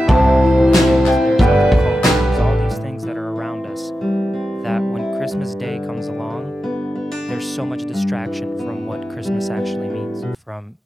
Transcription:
Already playing: grand piano G3 B3 E4 B4, upright piano G5
0.08 upright bass C2, grand piano C2 C3 G3 C4 E4 C5, twelve-string acoustic guitar C3 G3 C4 E4 G4, fiddle C5, upright piano A5, kick
0.42 twelve-string acoustic guitar C4 E4 G4
0.74 twelve-string acoustic guitar G3 C4 E4 G4, grand piano G3 C4 E4 C5, snare, clap, tambourine
1.06 twelve-string acoustic guitar C4 E4 G4, upright piano G5, clap
1.39 upright bass G1, grand piano G1 G2 G3 D4 A4 B4, twelve-string acoustic guitar G2 D3 G3 B3 D4 A4, fiddle B4, upright piano G5, kick
1.72 upright bass D2, twelve-string acoustic guitar G3 B3 D4 A4, kick
2.03 upright bass B1, twelve-string acoustic guitar G3 B3 D4 A4, grand piano G3 D4 A4 B4, fiddle G4, snare, clap, tambourine
2.36 upright bass A1, twelve-string acoustic guitar G3 B3 D4 A4
2.70 steel-string acoustic guitar A2
3.03 steel-string acoustic guitar E3
3.36 steel-string acoustic guitar C4
3.67 steel-string acoustic guitar E3
4.01 steel-string acoustic guitar G3
4.33 steel-string acoustic guitar C4
4.66 steel-string acoustic guitar G3
4.98 steel-string acoustic guitar E4
5.31 steel-string acoustic guitar G2
5.64 steel-string acoustic guitar D3
5.97 steel-string acoustic guitar D4
6.30 steel-string acoustic guitar D3
6.64 steel-string acoustic guitar B3
6.95 steel-string acoustic guitar B3
7.12 steel-string acoustic guitar D4
7.28 steel-string acoustic guitar B3
7.61 steel-string acoustic guitar D4
7.93 steel-string acoustic guitar G2
8.25 steel-string acoustic guitar E3
8.59 steel-string acoustic guitar B3
8.91 steel-string acoustic guitar E3
9.25 steel-string acoustic guitar G3
9.57 steel-string acoustic guitar B3
9.90 steel-string acoustic guitar A2
10.22 steel-string acoustic guitar B2

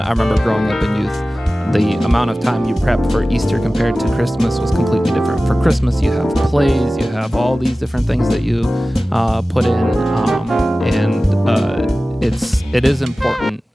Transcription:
0.04 upright bass E2, open hi-hat
0.16 upright bass C2, saxophone section C4 G4 A4 D5, kick, open hi-hat
0.37 saxophone section A3 D4 G4 C5, kick, ride
0.49 upright piano F3 A3 D4 A4
0.69 saxophone section G3 C4 D#4 A#4
0.81 upright bass C2, kick, open hi-hat
1.03 saxophone section D#3 A#3 C4 G4
1.14 closed hi-hat
1.36 saxophone section A3 C4 D#4 F4
1.46 upright bass F2, kick, open hi-hat
1.67 upright piano D#3 A3 C4 F4
1.79 trombone section F3 C4 D#4 G4, snare
1.90 snare
2.00 snare
2.10 upright bass A#1, trombone section F3 C4 D4 A4, kick, crash
2.44 trombone section F3 C4 D4 G4, snare, closed hi-hat
2.64 muted upright bass stroke, open hi-hat
2.76 upright bass F1, trombone section A3 C4 D4 F4, kick, open hi-hat
2.97 upright piano F3 A#3 C4 D4 A4
3.09 snare, closed hi-hat
3.31 trombone section F3 A3 C4 E4
3.42 upright bass G1, trombone section F3 A3 A#3 D4, upright piano G3 A#3 D4 F4 A4, kick, open hi-hat
3.74 trombone section A3 A#3 D4 F4, snare, closed hi-hat
3.95 upright piano G3 A#3 C4 E4 A#4, trombone section G3 A#3 C4 E4, muted upright bass stroke, open hi-hat
4.06 upright bass C2, kick, open hi-hat
4.40 trombone section E3 A#3 C4 G4, snare, closed hi-hat
4.60 open hi-hat
4.72 upright bass F2, upright piano F3 A3 C4 E4 A4, trombone section F3 C4 E4 A4, kick, open hi-hat
5.05 trombone section F3 C4 E4 G4, snare, closed hi-hat
5.26 open hi-hat
5.38 upright bass C2, trombone section A3 C4 E4 F4, kick, open hi-hat
5.70 snare, closed hi-hat
5.90 trombone section F3 A3 C4 E4, open hi-hat
6.01 upright bass E2, trombone section G3 D4 E4 A4, kick, open hi-hat
6.24 upright piano G3 A#3 D4 E4 A#4
6.34 upright bass D2, trombone section E3 A#3 D4 G4, snare, closed hi-hat
6.56 upright piano G3 C#4 D#4 F4 C5, trombone section G3 C#4 F4 A#4
6.68 upright bass D#2, kick, open hi-hat
7.00 upright bass A2, snare, closed hi-hat
7.11 snare
7.21 snare, open hi-hat
7.33 upright bass D2, upright piano A3 D4 E4 F4 C5, kick, open hi-hat
7.65 snare, closed hi-hat
7.86 open hi-hat
7.97 upright bass A1, kick, open hi-hat
8.19 upright piano A3 D4 E4 F4 C5
8.30 snare, closed hi-hat
8.62 upright bass C2, upright piano A#3 C4 D#4 F#4 C5, kick, open hi-hat
8.95 upright bass F#2, snare, closed hi-hat
9.15 open hi-hat
9.28 upright bass F2, kick, open hi-hat
9.61 trombone section D#3 A3 C4 F#4, snare, closed hi-hat
9.82 upright piano A#3 C#4 D#4 G#4 C5
9.93 upright bass A#1, trombone section F3 C4 C#4 G#4, kick, open hi-hat
10.05 snare
10.15 snare
10.26 trombone section D#3 G#3 C4 G4, snare, closed hi-hat
10.46 trombone section G#3 C4 C#4 F4, muted upright bass stroke, open hi-hat
10.59 upright bass F2, kick, open hi-hat
10.80 upright piano A#3 C#4 D#4 G#4 C5
10.90 upright bass G#2, trombone section F3 G#3 C4 C#4, snare, closed hi-hat
11.12 open hi-hat
11.24 upright bass G2, trombone section F3 G3 A#3 D4, kick, open hi-hat
11.45 upright piano A#3 D4 F4 G4 D5
11.56 trombone section G3 A#3 D4 F4, snare, closed hi-hat
11.67 upright bass F2
11.77 upright bass C#2, trombone section G3 A#3 D4 E4, upright piano A#3 D4 E4 A4 D5
11.89 upright bass C2, kick, open hi-hat
12.21 snare
12.31 snare
12.41 muted upright bass stroke, snare
12.53 upright bass F2, kick, crash
12.63 upright bass D2
12.74 upright bass C2
12.85 upright bass E2, kick, snare, hi-hat pedal, ride
13.06 ride
13.18 upright bass D2, trumpet C5, kick
13.38 upright piano A3 D4 F4 G4 C5, trumpet A#4, muted upright bass stroke

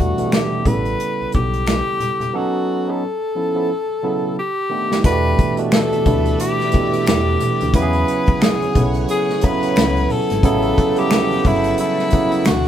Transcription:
Already playing: fm bass E2, tine electric piano B2 E3 G3 A3 D4, tenor saxophone F#4
0.00 closed hi-hat
0.18 fm bass A1, tine electric piano B2 E3 A3 D4 F#4, closed hi-hat, high conga
0.26 tine electric piano G4
0.32 tenor saxophone G4, finger snap, snare, closed hi-hat, muted conga
0.52 high conga
0.65 fm bass A1, tine electric piano C#3 G3 B3 E4 G#4, tenor saxophone B4, kick, closed hi-hat, high conga, low conga
0.73 tine electric piano A4
0.85 closed hi-hat
0.99 closed hi-hat, muted conga
1.22 fm bass B1
1.32 fm bass B1, tenor saxophone G4, kick, closed hi-hat, high conga
1.53 closed hi-hat
1.66 finger snap, snare, closed hi-hat, high conga
1.87 muted conga
2.00 closed hi-hat, low conga
2.20 closed hi-hat, low conga
2.33 tine electric piano F#3 B3 C#4 D#4 A4, tenor saxophone F#4
2.87 tine electric piano F#3 B3 C#4 D#4 B4, tenor saxophone A4
3.35 tine electric piano F3 B3 C#4 E4 A4
3.55 tine electric piano F3 B3 C#4 E4 A4
4.03 tine electric piano C#3 F#3 B3 E4 A4
4.39 tenor saxophone G4
4.69 tine electric piano D#3 A3 B3 D4 G4
4.92 snare
5.03 fm bass E2, tine electric piano B2 E3 A3 D4 F#4, string machine B4 D5 E5, tenor saxophone B4, kick, closed hi-hat, muted conga
5.12 tine electric piano G4
5.24 muted conga
5.39 kick, closed hi-hat
5.57 tine electric piano B2 E3 A3 D4 F#4, closed hi-hat
5.71 tenor saxophone A4, finger snap, snare, closed hi-hat, muted conga
5.92 closed hi-hat, muted conga, high conga
6.05 fm bass D2, tine electric piano B2 E3 A3 D4 E4, kick, closed hi-hat, high conga, low conga
6.26 closed hi-hat
6.40 tenor saxophone G4, closed hi-hat
6.59 snare, closed hi-hat, muted conga
6.72 tine electric piano B2 E3 A3 D4 G4, kick, closed hi-hat, high conga
6.81 tine electric piano A4
6.93 closed hi-hat
7.06 fm bass E2, tenor saxophone G4, finger snap, snare, closed hi-hat, high conga
7.27 muted conga
7.40 closed hi-hat, low conga
7.61 fm bass D2, closed hi-hat
7.74 fm bass E2, tine electric piano C#3 F#3 B3 E4 G4, tenor saxophone B4, string machine C#5 F#5 G#5, kick, closed hi-hat
7.82 tine electric piano G#4
7.93 closed hi-hat, muted conga
8.08 closed hi-hat
8.27 kick, closed hi-hat
8.41 tenor saxophone G#4, finger snap, snare, closed hi-hat, muted conga
8.61 closed hi-hat, muted conga, high conga
8.75 fm bass B1, tine electric piano C#3 F#3 B3 E4 A4, kick, closed hi-hat, high conga, low conga
8.83 tine electric piano B4
8.94 closed hi-hat
9.09 tenor saxophone G#4, closed hi-hat, muted conga
9.29 snare, muted conga
9.41 tine electric piano C#3 F#3 B3 E4 A4, tenor saxophone B4, kick, closed hi-hat, high conga
9.51 tine electric piano B4
9.63 closed hi-hat
9.76 fm bass C#2, finger snap, snare, closed hi-hat, muted conga, high conga
9.97 closed hi-hat
10.08 tenor saxophone A4, open hi-hat, low conga
10.30 fm bass G#1, snare, closed hi-hat
10.43 fm bass A1, tine electric piano C#3 F#3 B3 E4 A4, tenor saxophone A4, string machine B4 G5 A5 C#6, kick, closed hi-hat
10.62 closed hi-hat, muted conga
10.78 kick, closed hi-hat
10.96 tine electric piano C#3 G3 B3 E4 A4, tenor saxophone G4, closed hi-hat
11.10 finger snap, snare, closed hi-hat, muted conga
11.31 closed hi-hat, muted conga, high conga
11.44 fm bass G1, tine electric piano C#3 F#3 B3 E4 A4, tenor saxophone E4, kick, closed hi-hat, high conga, low conga
11.64 closed hi-hat
11.78 tenor saxophone E4, closed hi-hat, muted conga
11.98 snare, muted conga
12.10 tine electric piano C#3 F#3 B3 E4 B4, kick, closed hi-hat, high conga
12.32 closed hi-hat
12.45 fm bass D2, tine electric piano B2 E3 A3 D4 F#4, tenor saxophone F#4, string machine C5 E5 F#5 D6, finger snap, snare, closed hi-hat, muted conga, high conga

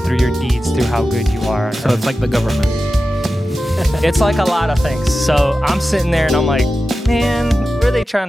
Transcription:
Already playing: fm electric piano A#3 D4 F4 G4, flugelhorn A#4
0.03 fingered electric bass F2, closed hi-hat
0.19 fingered electric bass E2, fm electric piano A#3 D4 F#4 G4, kick, closed hi-hat
0.34 closed hi-hat, tambourine
0.45 flugelhorn G#4
0.49 flugelhorn A4, kick, closed hi-hat, tambourine
0.64 fingered electric bass E2, fm electric piano A#3 D4 F#4 G4, closed hi-hat, tambourine
0.80 fingered electric bass D2, flugelhorn G4, snare, tambourine
0.96 fm electric piano A#3 D4 G4 F#5, closed hi-hat
1.11 fingered electric bass G2, open hi-hat, tambourine
1.26 kick, snare, closed hi-hat
1.41 fingered electric bass A1, fm electric piano A3 C#4 E4 G4, snare, tambourine
1.56 fingered electric bass A2
1.72 snare, tambourine
1.87 fingered electric bass A2, snare
2.02 snare, tambourine
2.17 fingered electric bass A1
2.33 fingered electric bass A1, flugelhorn D5, snare, tambourine
2.48 fingered electric bass D2, snare
2.63 fingered electric bass G1, fm electric piano A#3 D4 F4 A4, kick, crash
2.79 tambourine
2.93 fingered electric bass G1, kick, closed hi-hat, tambourine
3.24 fingered electric bass G2, snare, closed hi-hat, tambourine
3.55 flugelhorn C5, closed hi-hat, tambourine
3.69 fingered electric bass F2, tambourine
3.85 fingered electric bass D2, flugelhorn A#4, kick, closed hi-hat, tambourine
4.15 fingered electric bass D2, fm electric piano A#3 D4 F4 A4, flugelhorn A4, kick, closed hi-hat, tambourine
4.31 snare
4.45 snare, closed hi-hat, tambourine
4.60 fingered electric bass A#1
4.75 fingered electric bass F1, flugelhorn C5, kick, open hi-hat, tambourine
4.90 fingered electric bass G1, tambourine
5.06 fingered electric bass C2, fm electric piano A#3 D4 D#4 G4, kick, closed hi-hat
5.21 tambourine
5.36 fingered electric bass C2, kick, closed hi-hat, tambourine
5.52 tambourine
5.67 fingered electric bass D2, snare, closed hi-hat, tambourine
5.97 fingered electric bass C2, closed hi-hat, tambourine
6.12 snare, tambourine
6.28 fingered electric bass F1, fm electric piano A3 C4 D#4 G4, closed hi-hat, tambourine
6.58 fingered electric bass A1, fm electric piano A3 C4 D#4 G4, kick, closed hi-hat, tambourine
6.74 tambourine
6.89 snare, closed hi-hat, tambourine
7.05 fingered electric bass F1, kick
7.20 fingered electric bass G1, flugelhorn D5, snare, open hi-hat, tambourine
7.35 fingered electric bass F1, tambourine
7.50 fingered electric bass A#1, fm electric piano C4 D4 F4 G4, kick, closed hi-hat
7.66 tambourine
7.81 fingered electric bass A#1, kick, closed hi-hat, tambourine
7.96 tambourine

